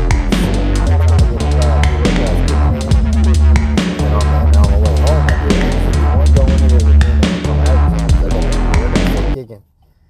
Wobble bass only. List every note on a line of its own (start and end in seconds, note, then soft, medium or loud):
0.00 0.31 E1 loud
0.32 0.42 G1 loud
0.87 1.17 E2 loud
1.19 1.38 D2 loud
2.70 2.89 D2 loud
2.91 3.33 D2 loud
3.34 3.76 D2 loud
4.42 4.62 D2 loud
4.64 4.84 D2 loud
6.15 6.35 D2 loud
6.37 6.78 D2 loud
6.80 7.21 D2 loud
7.88 8.08 A1 loud
8.09 8.29 E1 loud